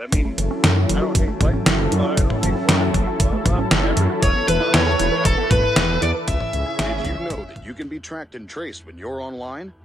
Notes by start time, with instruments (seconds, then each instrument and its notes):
0.12 detuned saw bass F#1, synth arpeggio sound E3, analog synth pad F#3 C#4 E4 A4, kick, closed hi-hat
0.25 synth arpeggio sound A3
0.38 detuned saw bass F#1, synth arpeggio sound E3, closed hi-hat
0.51 synth arpeggio sound C#4
0.64 detuned saw bass F#2, synth arpeggio sound E3, snare, closed hi-hat
0.76 synth arpeggio sound E4
0.89 detuned saw bass F#1, synth arpeggio sound E3, closed hi-hat
1.02 synth arpeggio sound F#4
1.15 detuned saw bass F#1, synth arpeggio sound E3, kick, closed hi-hat
1.28 synth arpeggio sound A3
1.41 detuned saw bass F#1, synth arpeggio sound E3, kick, closed hi-hat, mid tom
1.53 synth arpeggio sound C#4
1.66 detuned saw bass F#1, synth arpeggio sound E3, snare, closed hi-hat
1.79 synth arpeggio sound E4
1.92 detuned saw bass F#2, synth arpeggio sound E3, closed hi-hat
2.05 synth arpeggio sound F#4
2.17 detuned saw bass F#1, synth arpeggio sound E3, kick, closed hi-hat
2.30 synth arpeggio sound A3, mid tom
2.43 detuned saw bass F#1, synth arpeggio sound E3, closed hi-hat
2.56 synth arpeggio sound C#4
2.68 detuned saw bass F#2, synth arpeggio sound E3, snare, closed hi-hat
2.81 synth arpeggio sound E4
2.94 detuned saw bass F#1, synth arpeggio sound E3, kick, closed hi-hat
3.07 synth arpeggio sound F#4
3.20 detuned saw bass F#1, synth arpeggio sound E3, kick, closed hi-hat
3.33 synth arpeggio sound A3
3.46 detuned saw bass F#1, synth arpeggio sound E3, kick, closed hi-hat, mid tom
3.58 synth arpeggio sound C#4
3.71 detuned saw bass F#1, synth arpeggio sound E3, snare, closed hi-hat
3.84 synth arpeggio sound E4
3.97 detuned saw bass F#2, synth arpeggio sound E3, closed hi-hat
4.10 synth arpeggio sound F#4
4.23 detuned saw bass E1, analog synth pad E3 B4, synth arpeggio sound E3, digital synth lead C#5, lead electric guitar C#5, kick, closed hi-hat
4.35 synth arpeggio sound B3
4.48 detuned saw bass E1, synth arpeggio sound E3, digital synth lead B4, lead electric guitar B4, closed hi-hat
4.61 synth arpeggio sound E4
4.74 detuned saw bass E2, synth arpeggio sound E3, lead electric guitar C#5, digital synth lead C#5, snare, closed hi-hat
4.87 synth arpeggio sound A4
4.99 detuned saw bass E1, synth arpeggio sound E3, closed hi-hat
5.12 synth arpeggio sound B4
5.25 detuned saw bass E1, synth arpeggio sound E3, lead electric guitar A4, digital synth lead A4, kick, closed hi-hat
5.38 synth arpeggio sound B3
5.51 detuned saw bass E1, synth arpeggio sound E3, lead electric guitar B4, digital synth lead B4, kick, closed hi-hat, mid tom
5.63 synth arpeggio sound E4
5.76 detuned saw bass E1, synth arpeggio sound E3, snare, closed hi-hat
5.89 synth arpeggio sound A4
6.02 detuned saw bass E2, synth arpeggio sound E3, lead electric guitar D5, digital synth lead D5, closed hi-hat
6.15 synth arpeggio sound B4
6.28 detuned saw bass C#2, analog synth pad C#3 C#4 G#4, synth arpeggio sound E3, lead electric guitar E5, digital synth lead E5, kick, closed hi-hat
6.40 synth arpeggio sound C#4, mid tom
6.53 detuned saw bass C#2, synth arpeggio sound E3, closed hi-hat
6.66 synth arpeggio sound E4
6.79 detuned saw bass G#1, synth arpeggio sound E3, snare, closed hi-hat
6.92 synth arpeggio sound G#4
7.05 detuned saw bass C#2, synth arpeggio sound E3, kick, closed hi-hat
7.18 synth arpeggio sound C#5
7.30 detuned saw bass C#2, synth arpeggio sound E3, kick, closed hi-hat
7.43 synth arpeggio sound C#4
7.56 detuned saw bass C#2, synth arpeggio sound E3, kick, closed hi-hat, mid tom
7.69 synth arpeggio sound E4
7.81 detuned saw bass C#2, synth arpeggio sound E3, snare, closed hi-hat
7.95 synth arpeggio sound G#4
8.07 detuned saw bass G#1, synth arpeggio sound E3, closed hi-hat
8.20 synth arpeggio sound C#5